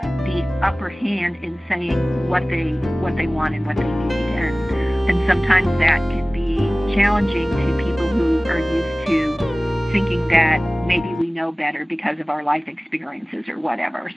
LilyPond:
<<
  \new Staff \with { instrumentName = "Tenor saxophone" } { \time 6/8 \key c \major \tempo 4. = 64 r2. | r2. | \key c \minor r8 c''8 bes'8 g'4. | f'4 r8 g'8. aes'16 bes'8~ |
bes'8. c''16 bes'8 c''4 d''8 | bes'2~ bes'8 r8 | }
  \new Staff \with { instrumentName = "Grand piano" } { \time 6/8 \key c \major << { e''16 d''16 e''16 c''2~ c''16 | r2. | \key c \minor r2. | r2. |
r2. | r2 f''8 bes''8 | } \\ { r2. | <g b c' e' b'>4~ <g b c' e' b'>16 r16 <g d' ees' f' a'>4~ <g d' ees' f' a'>16 r16 | <aes c' d' f' bes'>4~ <aes c' d' f' bes'>16 r16 <g c' des' ees' e' bes'>4~ <g c' des' ees' e' bes'>16 r16 | <aes c' ees' f' c''>4~ <aes c' ees' f' c''>16 r16 <aes d' f' g' aes' b'>4~ <aes d' f' g' aes' b'>16 r16 |
<bes d' ees' g' c''>4~ <bes d' ees' g' c''>16 r16 <bes ees' g' d'' ees''>4~ <bes ees' g' d'' ees''>16 r16 | <ees' g' bes'>4~ <ees' g' bes'>16 r16 <aes c' ees' f' bes'>4~ <aes c' ees' f' bes'>16 r16 | } >> }
  \new Staff \with { instrumentName = "Grand piano" } { \clef bass \time 6/8 \key c \major <b d' e'>8 r2 r8 | c4. r4. | \key c \minor bes,4. c4. | r4. g,4. |
c4. r4. | bes,4. bes,4. | }
  \new Staff \with { instrumentName = "Upright bass" } { \clef bass \time 6/8 \key c \major c,4 e,2 | c,4. f,,4 a,,8 | \key c \minor bes,,4. c,4 g,,8 | f,,4. g,,4 b,,8 |
c,2~ c,8 aes,,8 | bes,,4. bes,,4 bes,,8 | }
>>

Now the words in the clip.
the upper hand in saying what they what they want and what they need. And and sometimes that can be challenging to people who are used to thinking that maybe we know better because of our life experiences or whatever.